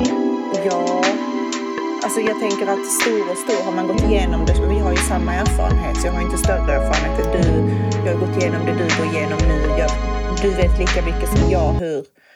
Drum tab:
HH |x-----x-x-x-x-----x-----x-----x-----x-----o-----|x-----x-----x-----x-----x-----x-----x-----x-----|x-----x-----x-----x-----x-----x-----x-----o-----|
CP |------------x-----------------------x-----------|------------x-----------------------x-----------|------------x-----------------------x-----------|
SD |---------------------r-----r--------------------|---------------------r--------------------------|---------------------r--------------------------|
BD |------------------------------------------------|o-----o-----------o--o--------o-----------o-----|------------------o--------------o--------o-----|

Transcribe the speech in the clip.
ja. Alltså jag tänker att stor och stor, har man gått igenom det, vi har ju samma erfarenhet så jag har inte större erfarenhet än du. Jag har gått igenom det du går igenom nu. Jag, du vet lika mycket som jag hur